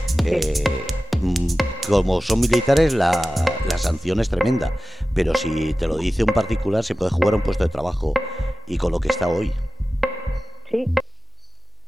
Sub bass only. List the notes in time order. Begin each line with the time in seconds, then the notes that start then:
0.08 E2
0.42 E1
0.55 E1
0.89 E1
1.25 E1
1.36 E1
1.49 E1
1.96 E1
2.30 E1
2.43 E1
2.77 E1
3.36 E2
3.60 E1
3.83 E2
4.17 E1
4.30 E1
4.64 E1
5.01 E1
5.11 E1
5.24 E1
5.71 E1
6.05 E1
6.18 E1
6.52 E1
7.12 E2
7.35 E1
7.58 E2
7.92 E1
8.05 E1
8.39 E1
8.76 E1
8.86 E1
8.99 E1
9.46 E1
9.80 E1
9.93 E1
10.27 E1
10.86 E2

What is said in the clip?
Eh, Mm, como son militares, la, la, sanción es tremenda. Pero si te lo dice un particular, se puede jugar un puesto de trabajo. Y con lo que está hoy. Sí.